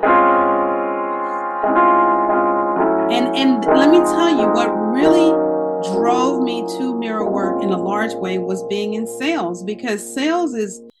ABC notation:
X:1
M:4/4
L:1/16
Q:"Swing 16ths" 1/4=66
K:Bbm
V:1 name="Felt piano"
[A,CDF]6- [A,CDF] [A,CD=EF]3 [A,CDF]2 [G,=A,D_F]4 | [E,F,A,CE]3 [F,A,CE]3 [G,B,DE]4 [G,B,D=EF]6 | [B,,A,CDF]16 |]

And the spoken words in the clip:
Wow, and and let me tell you what really drove me to mirror work in a large way was being in sales because sales is